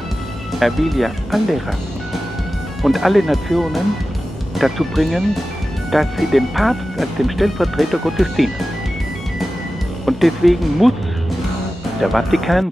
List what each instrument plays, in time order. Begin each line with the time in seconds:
0.01 lead electric guitar E5
0.11 picked electric bass A1, kick, open hi-hat
0.49 picked electric bass G1, snare, open hi-hat
0.77 picked electric bass A1, kick
0.92 picked electric bass E1, kick, open hi-hat
1.18 picked electric bass E1, kick
1.32 snare, open hi-hat
1.56 picked electric bass G1
1.72 picked electric bass B0, kick, crash
1.96 picked electric bass A1, lead electric guitar F#5
2.13 snare, open hi-hat
2.39 picked electric bass B0, kick
2.53 picked electric bass B0, lead electric guitar F#5, kick, open hi-hat
2.67 lead electric guitar C#5
2.79 picked electric bass D1, lead electric guitar B4, kick
2.93 picked electric bass B0, snare, open hi-hat
3.19 picked electric bass B0
3.34 picked electric bass E1, kick, open hi-hat
3.74 picked electric bass D1, snare, open hi-hat
4.00 picked electric bass E1, kick
4.15 picked electric bass D1, kick, open hi-hat
4.41 kick
4.54 picked electric bass A1, lead electric guitar B5, snare, open hi-hat
4.71 lead electric guitar D6
4.81 picked electric bass D1, lead electric guitar A5
4.95 picked electric bass F#1, lead electric guitar A5, kick, crash
5.11 lead electric guitar D6
5.20 picked electric bass E1
5.24 lead electric guitar A5
5.36 lead electric guitar A5, snare, open hi-hat
5.51 lead electric guitar D6
5.62 picked electric bass F#1, lead electric guitar A5, kick
5.76 picked electric bass F#1, lead electric guitar F#5, kick, open hi-hat
6.02 picked electric bass A1, kick
6.16 picked electric bass F#1, snare, open hi-hat
6.42 picked electric bass F#1
6.58 picked electric bass B1, kick, open hi-hat
6.97 picked electric bass A1, snare, open hi-hat
7.24 picked electric bass B1, kick
7.38 picked electric bass F#1, lead electric guitar D#5, kick, open hi-hat
7.64 picked electric bass F#1, lead electric guitar F#5, kick
7.79 lead electric guitar D#5, snare, open hi-hat
7.93 lead electric guitar F#5
8.04 picked electric bass A1, lead electric guitar G#5
8.19 picked electric bass B0, lead electric guitar F#5, kick, crash
8.34 lead electric guitar G#5
8.45 picked electric bass A1, lead electric guitar B5
8.59 lead electric guitar G#5, snare, open hi-hat
8.73 lead electric guitar B5
8.86 picked electric bass B0, lead electric guitar C#6, kick
9.00 picked electric bass B0, lead electric guitar B5, kick, open hi-hat
9.15 lead electric guitar C#6
9.26 picked electric bass D1, lead electric guitar B5, kick
9.40 picked electric bass B0, snare, open hi-hat
9.67 picked electric bass B0
9.81 picked electric bass B1, kick, open hi-hat
10.21 picked electric bass A1, snare, open hi-hat
10.48 picked electric bass B1, kick
10.61 picked electric bass A1, kick, snare
10.88 mid tom
11.02 picked electric bass E2, mid tom
11.17 mid tom
11.28 picked electric bass A1, snare
11.38 snare
11.43 picked electric bass B0, overdriven electric guitar B1, kick, crash
11.69 muted picked electric bass stroke, muted overdriven electric guitar stroke
11.83 picked electric bass A1, overdriven electric guitar A2, snare, open hi-hat
12.11 picked electric bass A1, overdriven electric guitar A2, kick
12.25 picked electric bass B0, overdriven electric guitar B1, kick, open hi-hat
12.52 picked electric bass B0, overdriven electric guitar B1, kick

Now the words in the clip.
Er will ja alle Rassen und alle Nationen dazu bringen, dass sie dem Papst als dem Stellvertreter Gottes dienen. Und deswegen muss der Vatikan